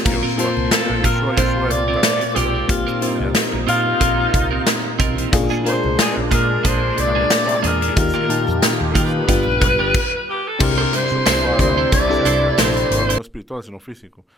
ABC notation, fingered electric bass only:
X:1
M:4/4
L:1/16
Q:"Swing 16ths" 1/4=91
K:Bb
V:1 name="Fingered electric bass" clef=bass
B,,, z2 C,, z B,,, B,,2 B,,,2 C,,2 z2 =B,,,2 | B,,, z2 C,, z B,,, B,,2 B,,,2 C,,2 z2 =B,,,2 | B,,, z2 C,, z B,,, B,,2 B,,,2 C,,2 z2 =E,,2 | E,, z2 F,, z E,, E,2 G,,, B,,, =B,,, G,,, z4 |
[K:Cmix] C,,2 z C, C,,2 D,,2 C,,2 C,,2 B,,,2 _A,,,2 |]